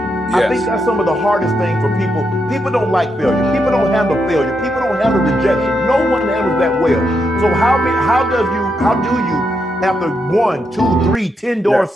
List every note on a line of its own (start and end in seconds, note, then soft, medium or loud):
0.00 1.37 D2 soft
0.00 0.77 F#3 soft
0.00 0.46 F#4 medium
0.00 3.82 F#5 soft
0.00 2.92 A5 soft
0.46 1.41 E4 medium
0.46 1.23 F#4 soft
0.96 1.69 A4 soft
1.40 2.14 A2 soft
1.40 2.77 F#4 medium
1.87 2.60 F#3 soft
2.32 3.04 F#4 soft
2.79 3.23 A4 soft
3.20 5.01 C2 soft
3.20 4.12 D5 medium
3.20 5.08 G5 medium
3.68 4.40 G3 soft
4.10 4.86 E4 soft
4.10 5.03 C5 medium
4.10 6.84 E5 medium
4.58 5.05 C5 soft
5.03 6.84 C2 medium
5.03 6.44 C5 medium
5.03 6.90 A5 soft
5.50 6.24 A3 soft
5.97 6.70 E4 soft
6.42 6.88 C4 soft
6.42 6.86 B4 medium
6.87 8.77 E2 medium
6.87 8.33 A4 medium
6.87 8.78 G5 medium
6.87 10.47 B5 medium
7.35 8.12 G3 soft
7.82 8.61 E4 soft
8.31 8.81 G4 medium
8.31 8.81 B4 soft
8.79 10.75 D#2 soft
8.79 10.30 F#4 soft
8.79 10.44 F#5 soft
9.30 10.10 F#3 soft
9.80 10.60 F#4 soft
10.29 10.79 B4 soft
10.79 11.15 E1 medium
10.79 11.15 E2 soft
10.79 11.15 E2 medium
10.79 11.15 B3 medium
10.79 11.15 G4 medium
10.79 11.15 A5 medium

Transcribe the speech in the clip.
Yes. I think that's some of the hardest thing for people. People don't like failure. People don't handle failure. People don't handle rejection. No one handles that well. So how many? How does you? How do you? After one, two, three, ten doors yes.